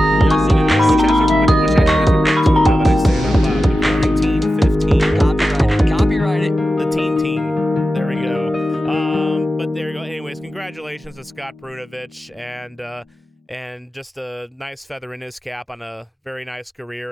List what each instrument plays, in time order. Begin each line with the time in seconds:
Already playing: 808-style bass G#1, harp D#3 B3 D#4 D#5, ambient pad A#3 D#4 G4 D#5, flute A#5, synth bell D#6
0.11 harp G3
0.21 808-style bass G#1, kick
0.30 harp A#3, flute G#5, synth bell C#6, closed hi-hat
0.50 808-style bass G#1, harp D#4, flute G5, kick, closed hi-hat
0.70 808-style bass G#2, harp D#5, clap, closed hi-hat
0.79 synth bell B5
0.89 808-style bass G#1, harp D#4, closed hi-hat
0.99 synth bell A#5
1.09 harp A#3, synth bell B5, closed hi-hat
1.28 harp G3, flute E5, closed hi-hat
1.48 808-style bass G#1, harp D#3, flute D#5, synth bell D#6, kick, closed hi-hat
1.68 808-style bass B1, harp G3, closed hi-hat
1.78 808-style bass D#2, kick
1.87 harp A#3, synth bell C#6, clap, closed hi-hat
1.97 808-style bass G1
2.07 808-style bass G#1, harp D#4, kick, closed hi-hat
2.26 harp D#5, clap, closed hi-hat
2.37 synth bell B5
2.46 808-style bass G#1, harp D#4, kick, closed hi-hat
2.56 synth bell A#5
2.65 808-style bass G#1, harp A#3, synth bell G5, kick, closed hi-hat
2.85 808-style bass G#1, harp G3, kick, open hi-hat
3.05 808-style bass G#1, harp D#3, kick, closed hi-hat, crash, downlifter
3.24 808-style bass B1, harp G#3
3.34 808-style bass G#1, kick
3.44 harp B3, closed hi-hat
3.63 808-style bass G#1, harp D#4, kick, closed hi-hat
3.83 harp D#5, clap, closed hi-hat
4.03 808-style bass G#1, harp D#4, closed hi-hat
4.22 harp B3, closed hi-hat
4.42 harp G#3, closed hi-hat
4.62 808-style bass G#1, harp D#3, kick, closed hi-hat
4.81 harp G#3, closed hi-hat
4.91 808-style bass G#1, kick
5.01 harp B3, clap, closed hi-hat
5.11 808-style bass G#2
5.20 808-style bass G#1, harp D#4, kick, closed hi-hat
5.40 harp D#5, clap, closed hi-hat
5.45 closed hi-hat
5.50 closed hi-hat
5.55 closed hi-hat
5.59 808-style bass G#2, harp D#4, kick, closed hi-hat
5.70 clap
5.79 808-style bass G#1, harp B3, kick, closed hi-hat
5.99 808-style bass G#1, harp G#3, kick, closed hi-hat
6.19 harp D#3
6.39 harp G3
6.58 harp A#3
6.77 harp D#4
6.98 harp D#5
7.16 harp D#4
7.36 harp A#3
7.56 harp G3
7.76 harp D#3
7.96 harp G3
8.15 harp A#3
8.35 harp D#4
8.54 harp D#5
8.74 harp D#4
8.93 harp A#3
9.13 harp G3